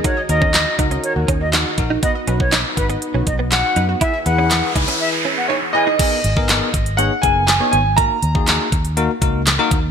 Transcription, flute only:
\new Staff \with { instrumentName = "Flute" } { \time 4/4 \key gis \minor \tempo 4 = 121 cis''8 dis''4 r8 cis''16 r8 dis''16 r4 | dis''16 r8 cis''8 r16 b'16 r8. dis''16 r16 fis''8. r16 | e''8 fis''4 r8 e''16 r8 fis''16 r8 gis''16 r16 | r1 |
r1 | }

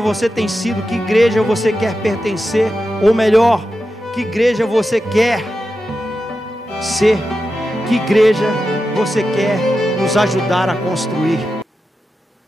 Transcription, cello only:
\new Staff \with { instrumentName = "Cello" } { \clef bass \time 4/4 \key g \major \tempo 4 = 145 g,8. fis,8. g,8 fis,8. g,16 a,16 b,16 a,8 | g,8. fis,16 e,8. d,16 g,4. r8 | g,4 r4 fis,4 r4 | g,4 r4 d,4 r4 |
\key a \dorian e,2 c2 | d2 c2 | b,2 c2 | }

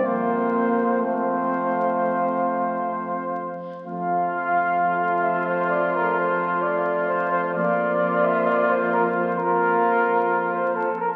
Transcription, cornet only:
\new Staff \with { instrumentName = "Cornet" } { \time 4/4 \key f \major \tempo 4 = 65 f''4 f''2~ f''8 r8 | f''4. e''16 c''16 d''16 bes'16 c''8 d''8 c''16 c''16 | d''8. e''16 d''16 c''16 bes'16 c''16 bes'4~ bes'16 c''16 a'16 bes'16 | }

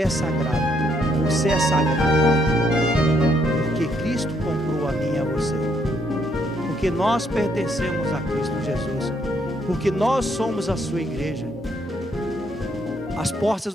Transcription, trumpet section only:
\new Staff \with { instrumentName = "Trumpet section" } { \time 2/4 \key aes \major \tempo 4 = 124 << { c''8. ees''16 aes''8. f''16 | ees''8 ees''8 bes''8. aes''16 | g''4. f''8 | ees''8 ees''4. |
r2 | r2 | r2 | r2 |
r2 | r2 | r2 | r2 |
r2 | r2 | } \\ { r2 | r2 | r2 | r8 des''16 ees''16 c''8. des''16 |
c''8 bes'8 aes'8. des''16 | c''8. bes'16 aes'4 | g'8 g'8 bes'8 f'8 | g'8 c''16 des''16 bes'8. des''16 |
c''8 bes'8 aes'8. ees''16 | des''8 bes'8 bes'8. aes'16 | g'2~ | g'4 r4 |
c''8 bes'8 aes'8. des''16 | c''8. bes'16 f''8 ees''8 | } >> }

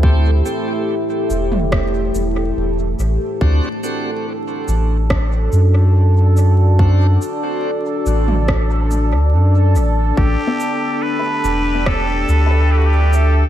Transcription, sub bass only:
\new Staff \with { instrumentName = "Sub bass" } { \clef bass \time 4/4 \key a \dorian \tempo 4 = 71 d,8 r4 e,,4 e,,8 e,,8 a,,16 r16 | d,16 r4 r16 a,,4 fis,4.~ | fis,8 r4 a,,4~ a,,16 d,16 fis,8 a,,8 | a,,16 r4 r16 e,,4 d,4. | }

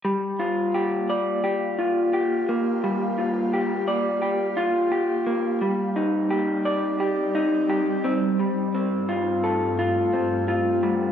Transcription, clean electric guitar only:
\new Staff \with { instrumentName = "Clean electric guitar" } { \time 4/4 \key g \minor \tempo 4 = 86 g8 f'8 g'8 d''8 g'8 f'8 g'8 bes8 | g8 f'8 g'8 d''8 g'8 f'8 g'8 bes8 | g8 ees'8 g'8 d''8 g'8 ees'8 g'8 c'8 | g8 c'8 f'8 a'8 f'8 c'8 f'8 g8 | }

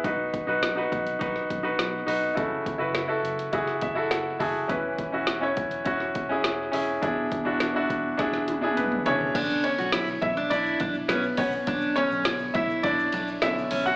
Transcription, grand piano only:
<<
  \new Staff \with { instrumentName = "Grand piano" } { \time 4/4 \key b \dorian \tempo 4 = 103 << { r1 | r2 r8 e''8 fis''8 a''8 | r1 | r2. <b b'>8 <cis' cis''>8~ |
<cis' cis''>8 <cis' cis''>4 <e' e''>8 <d' d''>4 <b b'>8 <cis' cis''>8~ | <cis' cis''>8 cis''4 <e' e''>8 <d' d''>4 <e' e''>8. <fis' fis''>16 | } \\ { <dis' fis' b'>8. <dis' fis' b'>8 <dis' fis' b'>8. <dis' fis' b'>8. <dis' fis' b'>8. <dis' fis' b'>8 | <e' fis' a'>8. <e' fis' b'>8 <e' fis' a'>8. <e' fis' gis'>8. <e' fis' a'>8. <e' fis' gis'>8 | <cis' e' b'>8. <cis' e' fis'>8 <cis' e' cis''>8. <cis' e' fis'>8. <cis' e' gis'>8. <cis' e' gis'>8 | <d' e' gis'>8. <d' e' fis'>8 <d' e' fis'>8. <d' e' gis'>8. <d' e' gis'>8. <d' e' gis'>8 |
r1 | r1 | } >> }
  \new Staff \with { instrumentName = "Grand piano" } { \clef bass \time 4/4 \key b \dorian r1 | cis4. r2 r8 | e4. r2 r8 | b,4. r2 r8 |
<d b cis'>4. r2 r8 | r8 <d b cis'>8 r2 <d b cis'>8 r8 | }
>>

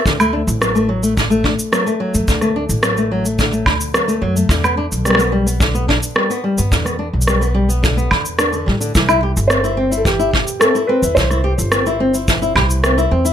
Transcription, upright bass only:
\new Staff \with { instrumentName = "Upright bass" } { \clef bass \time 4/4 \key d \mixolydian \tempo 4 = 108 d,8. a,,2 r4 fis,16 | d,8. a,,4.~ a,,16 d,4 fis,8 | e,8. b,,2 r4 g,16 | e,8. b,,4.~ b,,16 e,4 a,8 |
c,8. g,,2 r4 e,16 | c,8. g,,4.~ g,,16 c,4 e,8 | }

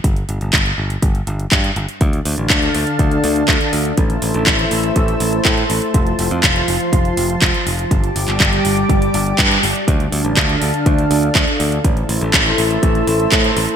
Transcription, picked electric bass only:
\new Staff \with { instrumentName = "Picked electric bass" } { \clef bass \time 4/4 \key d \minor \tempo 4 = 122 g,,16 r16 g,,16 g,,16 g,,16 r16 g,,16 r16 g,,16 r16 g,,16 r16 g,16 r16 g,,16 r16 | d,16 r16 d,16 a,,16 d,16 r16 d,16 r16 d,16 r16 d,16 r16 d,16 r16 d,16 r16 | a,,16 r16 a,,16 a,,16 a,,16 r16 a,,16 r16 a,,16 r16 a,,16 r16 a,16 r16 a,,16 r16 | f,,16 r16 f,,16 f,16 f,,16 r16 f,,16 r16 f,,16 r16 f,,16 r16 f,,16 r16 f,,16 r16 |
g,,16 r16 g,,16 g,,16 g,,16 r16 g,,16 r16 g,,16 r16 g,,16 r16 g,16 r16 g,,16 r16 | d,16 r16 d,16 a,,16 d,16 r16 d,16 r16 d,16 r16 d,16 r16 d,16 r16 d,16 r16 | a,,16 r16 a,,16 a,,16 a,,16 r16 a,,16 r16 a,,16 r16 a,,16 r16 a,16 r16 a,,16 r16 | }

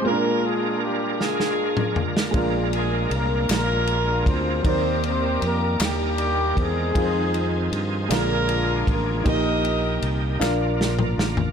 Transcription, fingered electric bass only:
\new Staff \with { instrumentName = "Fingered electric bass" } { \clef bass \time 6/8 \key bes \mixolydian \tempo 4. = 52 r2. | bes,,4 c,8 bes,,4 d,8 | ees,4 f,8 ees,4 fes,8 | f,4 g,8 bes,,4 a,,8 |
bes,,4 c,8 bes,,4 a,,8 | }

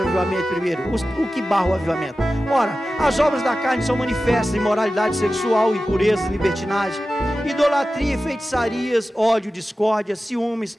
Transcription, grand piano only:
\new Staff \with { instrumentName = "Grand piano" } { \clef bass \time 4/4 \key e \dorian \tempo 4 = 113 <e, e g b g'>8 r4 <b,, b, e g b g'>8 r4 <e, e g b g'>8 r8 | <a,, a, e a cis' a'>8 r4 <e,, e, e a cis' a'>8 r4 <a,, a, e a cis' a'>8 r32 gis,,32 a,,32 ais,,32 | <b,, b, fis b dis' a'>8 r4 <fis,, fis, fis b dis' a'>8 r4 <b,, b, fis b dis' a'>8 r32 cis,32 d,32 dis,32 | <e, e b d' g'>8 r4 <b,, b, e b d' g'>8 r4 <b,, b, fis b dis' a'>8 r8 |
<e, d' e' g'>8 r2. r8 | }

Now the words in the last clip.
avivamento primeiro, o que barra o avivamento. Ora, as obras da carne são manifestas: imoralidade sexual, impureza, libertinagem, idolatria, feitiçarias, ódio, discórdia, ciúmes,